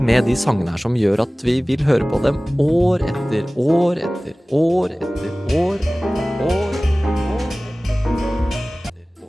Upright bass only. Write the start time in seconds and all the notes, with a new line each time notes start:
0.11 G3
0.31 G#3
1.46 F3
1.67 D3
1.79 D#3
2.00 C3
2.14 B2
2.24 A2
2.35 B2
2.46 C#3
2.68 B2
2.80 A2
3.01 B2
3.14 C#3
5.15 G2
5.49 F2
5.82 D#2
6.15 C2
6.49 E2
6.83 D2
7.16 C2
7.50 A#1
7.84 G#1
8.18 G1
8.51 A#1
8.72 muted upright bass stroke
8.85 B1